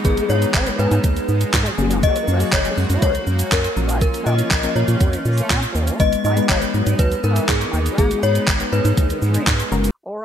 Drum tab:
HH |xx-xxx-xxx-xxx-x|xx-xxx-xxx-xxx-x|xx-xxx-xxx-xxx-x|xx-xxx-xxx-xxx-x|
SH |xxxxxxxxxxxxxxxx|xxxxxxxxxxxxxxxx|xxxxxxxxxxxxxxxx|xxxxxxxxxxxxxxxx|
CP |----x-------x---|----x-------x---|----x-------x---|----x-------x---|
BD |o---o---o---o---|o---o---o---o---|o---o---o---o---|o---o---o---o---|

HH |xx-xxx-xxx-xxx-x|
SH |xxxxxxxxxxxxxxxx|
CP |----x-------x---|
BD |o---o---o---o---|